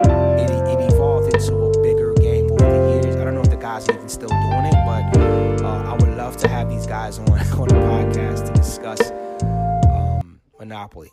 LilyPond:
<<
  \new Staff \with { instrumentName = "Soft synth lead" } { \time 6/8 \key f \major \tempo 4. = 47 d''8 c''8 bes'8 a'4. | c''4 r2 | r2. | r4. f''4. | }
  \new Staff \with { instrumentName = "Grand piano" } { \time 6/8 \key f \major << { d''16 r2 r8. | r2 a''16 g''16 f''8 | r2. | r2. | } \\ { <g c' e' f' a''>2. | <g c' f' g' e''>2. | <g bes d' f' a'>2. | <g a bes d' f' g'>2. | } >> }
  \new Staff \with { instrumentName = "Fingered electric bass" } { \clef bass \time 6/8 \key f \major f,,4 g,,8 g,,4 e,,8 | f,,4 r4 g,,8 fis,,8 | g,,4 a,,8 a,,4 fis,,8 | g,,4 r4 a,,8 e,,8 | }
  \new DrumStaff \with { instrumentName = "Drums" } \drummode { \time 6/8 <hh bd>8 hh8 <hh bd>8 <hh ss>8 hh8 <hh bd>8 | <hh bd>8 hh8 <hh bd>8 <hh ss>8 hh8 <hh bd>8 | <hh bd>8 hh8 <hh bd>8 <hh ss>8 hh8 <hh bd>8 | <hh bd>8 hh8 <hh bd>8 <hh ss>8 hh8 <hh bd>8 | }
>>